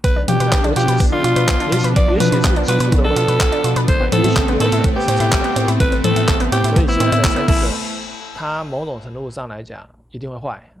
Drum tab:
CC |----------------|----------------|----------------|--------------x-|
HH |x-xxxxxxx-xxxxxx|x-xxxxxxx-xxxxxx|x-xxxxxxx-xxxxxx|xxxxxxxxx-xxxx--|
CP |----x-------x---|----x-------x---|----x-------x---|----x-------x---|
T1 |--o-------------|--o-------------|--o-------------|--o-------------|
BD |o---o---o---o---|o---o---o---o---|o---o---o---o---|o---o---o---o-o-|

CC |----------------|
HH |----------------|
CP |----------------|
T1 |----------------|
BD |----------------|